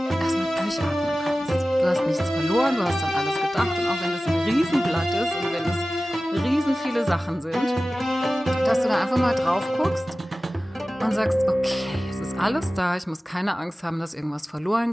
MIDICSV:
0, 0, Header, 1, 7, 480
1, 0, Start_track
1, 0, Tempo, 464396
1, 820, Time_signature, 6, 3, 24, 8
1, 13228, End_track
2, 0, Start_track
2, 0, Title_t, "Violin section"
2, 0, Program_c, 0, 48
2, 0, Note_on_c, 0, 72, 74
2, 99, Note_on_c, 0, 76, 82
2, 104, Note_off_c, 0, 72, 0
2, 820, Note_off_c, 0, 76, 0
2, 822, Note_on_c, 0, 74, 79
2, 1541, Note_off_c, 0, 74, 0
2, 1552, Note_on_c, 0, 72, 74
2, 2251, Note_on_c, 0, 76, 91
2, 2266, Note_off_c, 0, 72, 0
2, 2935, Note_off_c, 0, 76, 0
2, 2967, Note_on_c, 0, 79, 94
2, 3653, Note_off_c, 0, 79, 0
2, 3692, Note_on_c, 0, 77, 89
2, 4375, Note_off_c, 0, 77, 0
2, 4409, Note_on_c, 0, 76, 77
2, 4861, Note_off_c, 0, 76, 0
2, 4873, Note_on_c, 0, 77, 90
2, 5841, Note_off_c, 0, 77, 0
2, 5853, Note_on_c, 0, 77, 81
2, 6304, Note_off_c, 0, 77, 0
2, 6329, Note_on_c, 0, 76, 78
2, 6496, Note_off_c, 0, 76, 0
2, 6508, Note_on_c, 0, 76, 47
2, 6580, Note_on_c, 0, 74, 75
2, 6581, Note_off_c, 0, 76, 0
2, 7541, Note_off_c, 0, 74, 0
2, 7775, Note_on_c, 0, 71, 85
2, 8225, Note_off_c, 0, 71, 0
2, 8262, Note_on_c, 0, 72, 81
2, 8498, Note_on_c, 0, 74, 88
2, 8502, Note_off_c, 0, 72, 0
2, 8726, Note_on_c, 0, 72, 78
2, 8739, Note_off_c, 0, 74, 0
2, 8956, Note_off_c, 0, 72, 0
2, 8973, Note_on_c, 0, 71, 67
2, 9183, Note_on_c, 0, 72, 78
2, 9217, Note_off_c, 0, 71, 0
2, 9429, Note_off_c, 0, 72, 0
2, 9441, Note_on_c, 0, 72, 75
2, 10369, Note_off_c, 0, 72, 0
2, 13228, End_track
3, 0, Start_track
3, 0, Title_t, "Kamancheh"
3, 0, Program_c, 1, 110
3, 0, Note_on_c, 1, 60, 72
3, 114, Note_on_c, 1, 64, 80
3, 129, Note_off_c, 1, 60, 0
3, 828, Note_on_c, 1, 62, 82
3, 843, Note_off_c, 1, 64, 0
3, 1533, Note_on_c, 1, 60, 74
3, 1549, Note_off_c, 1, 62, 0
3, 2035, Note_on_c, 1, 62, 75
3, 2050, Note_off_c, 1, 60, 0
3, 2264, Note_on_c, 1, 64, 86
3, 2280, Note_off_c, 1, 62, 0
3, 2760, Note_on_c, 1, 65, 83
3, 2776, Note_off_c, 1, 64, 0
3, 2998, Note_on_c, 1, 67, 94
3, 3013, Note_off_c, 1, 65, 0
3, 3699, Note_on_c, 1, 65, 90
3, 3715, Note_off_c, 1, 67, 0
3, 4409, Note_on_c, 1, 64, 79
3, 4425, Note_off_c, 1, 65, 0
3, 4885, Note_on_c, 1, 65, 81
3, 4900, Note_off_c, 1, 64, 0
3, 5488, Note_on_c, 1, 67, 71
3, 5503, Note_off_c, 1, 65, 0
3, 5591, Note_on_c, 1, 65, 67
3, 5607, Note_off_c, 1, 67, 0
3, 5680, Note_on_c, 1, 64, 67
3, 5695, Note_off_c, 1, 65, 0
3, 5778, Note_on_c, 1, 65, 70
3, 5794, Note_off_c, 1, 64, 0
3, 5838, Note_off_c, 1, 65, 0
3, 5844, Note_on_c, 1, 65, 80
3, 6344, Note_on_c, 1, 64, 74
3, 6360, Note_off_c, 1, 65, 0
3, 6601, Note_on_c, 1, 62, 75
3, 6616, Note_off_c, 1, 64, 0
3, 7551, Note_off_c, 1, 62, 0
3, 7788, Note_on_c, 1, 59, 83
3, 8254, Note_on_c, 1, 60, 103
3, 8269, Note_off_c, 1, 59, 0
3, 8733, Note_off_c, 1, 60, 0
3, 8739, Note_on_c, 1, 60, 86
3, 8970, Note_on_c, 1, 59, 76
3, 8985, Note_off_c, 1, 60, 0
3, 9201, Note_on_c, 1, 60, 75
3, 9216, Note_off_c, 1, 59, 0
3, 9441, Note_off_c, 1, 60, 0
3, 9447, Note_on_c, 1, 60, 76
3, 10372, Note_off_c, 1, 60, 0
3, 13228, End_track
4, 0, Start_track
4, 0, Title_t, "Oud"
4, 0, Program_c, 2, 24
4, 0, Note_on_c, 2, 60, 75
4, 124, Note_on_c, 2, 64, 87
4, 135, Note_off_c, 2, 60, 0
4, 853, Note_off_c, 2, 64, 0
4, 858, Note_on_c, 2, 62, 81
4, 1518, Note_off_c, 2, 62, 0
4, 1537, Note_on_c, 2, 60, 80
4, 1985, Note_off_c, 2, 60, 0
4, 2020, Note_on_c, 2, 62, 87
4, 2253, Note_off_c, 2, 62, 0
4, 2257, Note_on_c, 2, 64, 98
4, 2952, Note_off_c, 2, 64, 0
4, 2957, Note_on_c, 2, 67, 100
4, 3692, Note_off_c, 2, 67, 0
4, 3696, Note_on_c, 2, 65, 86
4, 4423, Note_off_c, 2, 65, 0
4, 4427, Note_on_c, 2, 64, 84
4, 4886, Note_off_c, 2, 64, 0
4, 4891, Note_on_c, 2, 65, 93
4, 5602, Note_off_c, 2, 65, 0
4, 5606, Note_on_c, 2, 67, 87
4, 5761, Note_off_c, 2, 67, 0
4, 5773, Note_on_c, 2, 67, 64
4, 5833, Note_off_c, 2, 67, 0
4, 5837, Note_on_c, 2, 65, 85
4, 6335, Note_off_c, 2, 65, 0
4, 6339, Note_on_c, 2, 64, 78
4, 6588, Note_off_c, 2, 64, 0
4, 6604, Note_on_c, 2, 62, 76
4, 7511, Note_off_c, 2, 62, 0
4, 7791, Note_on_c, 2, 59, 85
4, 8177, Note_off_c, 2, 59, 0
4, 8189, Note_on_c, 2, 59, 69
4, 8255, Note_off_c, 2, 59, 0
4, 8270, Note_on_c, 2, 60, 88
4, 8513, Note_off_c, 2, 60, 0
4, 8528, Note_on_c, 2, 62, 95
4, 8752, Note_off_c, 2, 62, 0
4, 8756, Note_on_c, 2, 60, 88
4, 8982, Note_on_c, 2, 59, 80
4, 8996, Note_off_c, 2, 60, 0
4, 9229, Note_off_c, 2, 59, 0
4, 9240, Note_on_c, 2, 60, 75
4, 9454, Note_off_c, 2, 60, 0
4, 9489, Note_on_c, 2, 60, 80
4, 9548, Note_off_c, 2, 60, 0
4, 9562, Note_on_c, 2, 60, 53
4, 9623, Note_off_c, 2, 60, 0
4, 9640, Note_on_c, 2, 60, 59
4, 9686, Note_off_c, 2, 60, 0
4, 9699, Note_on_c, 2, 60, 51
4, 9768, Note_off_c, 2, 60, 0
4, 9790, Note_on_c, 2, 60, 56
4, 9841, Note_off_c, 2, 60, 0
4, 9854, Note_on_c, 2, 60, 45
4, 9916, Note_off_c, 2, 60, 0
4, 9928, Note_on_c, 2, 60, 47
4, 9999, Note_off_c, 2, 60, 0
4, 10009, Note_on_c, 2, 60, 46
4, 10060, Note_off_c, 2, 60, 0
4, 10073, Note_on_c, 2, 60, 57
4, 10148, Note_off_c, 2, 60, 0
4, 10165, Note_on_c, 2, 60, 52
4, 10233, Note_off_c, 2, 60, 0
4, 10249, Note_on_c, 2, 60, 64
4, 10314, Note_off_c, 2, 60, 0
4, 11111, Note_on_c, 2, 60, 64
4, 11149, Note_off_c, 2, 60, 0
4, 11160, Note_on_c, 2, 62, 81
4, 11241, Note_off_c, 2, 62, 0
4, 11245, Note_on_c, 2, 60, 73
4, 11371, Note_on_c, 2, 59, 79
4, 11376, Note_off_c, 2, 60, 0
4, 11478, Note_off_c, 2, 59, 0
4, 11483, Note_on_c, 2, 60, 84
4, 12709, Note_off_c, 2, 60, 0
4, 13228, End_track
5, 0, Start_track
5, 0, Title_t, "Cello"
5, 0, Program_c, 3, 42
5, 10868, Note_on_c, 3, 36, 74
5, 13228, Note_off_c, 3, 36, 0
5, 13228, End_track
6, 0, Start_track
6, 0, Title_t, "Riq"
6, 113, Note_on_c, 9, 54, 64
6, 216, Note_off_c, 9, 54, 0
6, 352, Note_on_c, 9, 54, 18
6, 456, Note_off_c, 9, 54, 0
6, 575, Note_on_c, 9, 54, 45
6, 679, Note_off_c, 9, 54, 0
6, 829, Note_on_c, 9, 54, 55
6, 933, Note_off_c, 9, 54, 0
6, 1305, Note_on_c, 9, 54, 44
6, 1409, Note_off_c, 9, 54, 0
6, 1532, Note_on_c, 9, 54, 66
6, 1635, Note_off_c, 9, 54, 0
6, 1782, Note_on_c, 9, 54, 18
6, 1886, Note_off_c, 9, 54, 0
6, 2029, Note_on_c, 9, 54, 45
6, 2133, Note_off_c, 9, 54, 0
6, 2270, Note_on_c, 9, 54, 52
6, 2373, Note_off_c, 9, 54, 0
6, 2752, Note_on_c, 9, 54, 48
6, 2856, Note_off_c, 9, 54, 0
6, 2986, Note_on_c, 9, 54, 60
6, 3089, Note_off_c, 9, 54, 0
6, 3224, Note_on_c, 9, 54, 16
6, 3327, Note_off_c, 9, 54, 0
6, 3462, Note_on_c, 9, 54, 47
6, 3565, Note_off_c, 9, 54, 0
6, 3691, Note_on_c, 9, 54, 57
6, 3794, Note_off_c, 9, 54, 0
6, 4177, Note_on_c, 9, 54, 51
6, 4280, Note_off_c, 9, 54, 0
6, 4416, Note_on_c, 9, 54, 62
6, 4520, Note_off_c, 9, 54, 0
6, 4658, Note_on_c, 9, 54, 56
6, 4762, Note_off_c, 9, 54, 0
6, 4786, Note_on_c, 9, 54, 57
6, 4889, Note_off_c, 9, 54, 0
6, 4895, Note_on_c, 9, 54, 70
6, 4999, Note_off_c, 9, 54, 0
6, 5011, Note_on_c, 9, 54, 76
6, 5114, Note_off_c, 9, 54, 0
6, 5130, Note_on_c, 9, 54, 54
6, 5234, Note_off_c, 9, 54, 0
6, 5859, Note_on_c, 9, 54, 63
6, 5962, Note_off_c, 9, 54, 0
6, 6113, Note_on_c, 9, 54, 16
6, 6216, Note_off_c, 9, 54, 0
6, 6344, Note_on_c, 9, 54, 45
6, 6447, Note_off_c, 9, 54, 0
6, 6578, Note_on_c, 9, 54, 55
6, 6682, Note_off_c, 9, 54, 0
6, 7307, Note_on_c, 9, 54, 65
6, 7410, Note_off_c, 9, 54, 0
6, 7553, Note_on_c, 9, 54, 18
6, 7656, Note_off_c, 9, 54, 0
6, 7783, Note_on_c, 9, 54, 54
6, 7886, Note_off_c, 9, 54, 0
6, 8030, Note_on_c, 9, 54, 55
6, 8134, Note_off_c, 9, 54, 0
6, 8509, Note_on_c, 9, 54, 53
6, 8612, Note_off_c, 9, 54, 0
6, 8746, Note_on_c, 9, 54, 69
6, 8850, Note_off_c, 9, 54, 0
6, 8982, Note_on_c, 9, 54, 17
6, 9085, Note_off_c, 9, 54, 0
6, 9231, Note_on_c, 9, 54, 41
6, 9334, Note_off_c, 9, 54, 0
6, 9469, Note_on_c, 9, 54, 66
6, 9572, Note_off_c, 9, 54, 0
6, 9937, Note_on_c, 9, 54, 49
6, 10041, Note_off_c, 9, 54, 0
6, 10177, Note_on_c, 9, 54, 66
6, 10280, Note_off_c, 9, 54, 0
6, 10412, Note_on_c, 9, 54, 52
6, 10515, Note_off_c, 9, 54, 0
6, 10529, Note_on_c, 9, 54, 54
6, 10633, Note_off_c, 9, 54, 0
6, 10658, Note_on_c, 9, 54, 66
6, 10762, Note_off_c, 9, 54, 0
6, 10784, Note_on_c, 9, 54, 80
6, 10887, Note_off_c, 9, 54, 0
6, 13228, End_track
7, 0, Start_track
7, 0, Title_t, "Tombak"
7, 104, Note_on_c, 9, 64, 87
7, 208, Note_off_c, 9, 64, 0
7, 599, Note_on_c, 9, 63, 73
7, 703, Note_off_c, 9, 63, 0
7, 835, Note_on_c, 9, 64, 76
7, 938, Note_off_c, 9, 64, 0
7, 1306, Note_on_c, 9, 63, 76
7, 1409, Note_off_c, 9, 63, 0
7, 1563, Note_on_c, 9, 64, 95
7, 1666, Note_off_c, 9, 64, 0
7, 2054, Note_on_c, 9, 63, 74
7, 2157, Note_off_c, 9, 63, 0
7, 2272, Note_on_c, 9, 64, 90
7, 2375, Note_off_c, 9, 64, 0
7, 2753, Note_on_c, 9, 63, 67
7, 2856, Note_off_c, 9, 63, 0
7, 2993, Note_on_c, 9, 64, 93
7, 3097, Note_off_c, 9, 64, 0
7, 3470, Note_on_c, 9, 63, 67
7, 3573, Note_off_c, 9, 63, 0
7, 3702, Note_on_c, 9, 64, 73
7, 3805, Note_off_c, 9, 64, 0
7, 4181, Note_on_c, 9, 63, 57
7, 4285, Note_off_c, 9, 63, 0
7, 4422, Note_on_c, 9, 64, 89
7, 4525, Note_off_c, 9, 64, 0
7, 4646, Note_on_c, 9, 63, 47
7, 4749, Note_off_c, 9, 63, 0
7, 4771, Note_on_c, 9, 62, 57
7, 4874, Note_off_c, 9, 62, 0
7, 4895, Note_on_c, 9, 63, 71
7, 4998, Note_off_c, 9, 63, 0
7, 5007, Note_on_c, 9, 62, 72
7, 5111, Note_off_c, 9, 62, 0
7, 5129, Note_on_c, 9, 64, 85
7, 5232, Note_off_c, 9, 64, 0
7, 5628, Note_on_c, 9, 63, 62
7, 5732, Note_off_c, 9, 63, 0
7, 5861, Note_on_c, 9, 64, 88
7, 5964, Note_off_c, 9, 64, 0
7, 6341, Note_on_c, 9, 63, 62
7, 6444, Note_off_c, 9, 63, 0
7, 6585, Note_on_c, 9, 64, 73
7, 6688, Note_off_c, 9, 64, 0
7, 7078, Note_on_c, 9, 63, 65
7, 7181, Note_off_c, 9, 63, 0
7, 7312, Note_on_c, 9, 64, 92
7, 7415, Note_off_c, 9, 64, 0
7, 7790, Note_on_c, 9, 63, 64
7, 7893, Note_off_c, 9, 63, 0
7, 8027, Note_on_c, 9, 64, 76
7, 8130, Note_off_c, 9, 64, 0
7, 8512, Note_on_c, 9, 63, 64
7, 8615, Note_off_c, 9, 63, 0
7, 8746, Note_on_c, 9, 64, 88
7, 8849, Note_off_c, 9, 64, 0
7, 9236, Note_on_c, 9, 63, 64
7, 9339, Note_off_c, 9, 63, 0
7, 9465, Note_on_c, 9, 64, 81
7, 9569, Note_off_c, 9, 64, 0
7, 9946, Note_on_c, 9, 63, 64
7, 10049, Note_off_c, 9, 63, 0
7, 10173, Note_on_c, 9, 64, 86
7, 10276, Note_off_c, 9, 64, 0
7, 10432, Note_on_c, 9, 63, 52
7, 10535, Note_off_c, 9, 63, 0
7, 10545, Note_on_c, 9, 62, 61
7, 10648, Note_off_c, 9, 62, 0
7, 10671, Note_on_c, 9, 63, 75
7, 10774, Note_off_c, 9, 63, 0
7, 10784, Note_on_c, 9, 62, 80
7, 10888, Note_off_c, 9, 62, 0
7, 10899, Note_on_c, 9, 64, 75
7, 11002, Note_off_c, 9, 64, 0
7, 11381, Note_on_c, 9, 63, 57
7, 11485, Note_off_c, 9, 63, 0
7, 11635, Note_on_c, 9, 64, 81
7, 11739, Note_off_c, 9, 64, 0
7, 11881, Note_on_c, 9, 62, 25
7, 11984, Note_off_c, 9, 62, 0
7, 12104, Note_on_c, 9, 63, 55
7, 12208, Note_off_c, 9, 63, 0
7, 12343, Note_on_c, 9, 64, 71
7, 12447, Note_off_c, 9, 64, 0
7, 12825, Note_on_c, 9, 63, 57
7, 12928, Note_off_c, 9, 63, 0
7, 13051, Note_on_c, 9, 64, 78
7, 13154, Note_off_c, 9, 64, 0
7, 13228, End_track
0, 0, End_of_file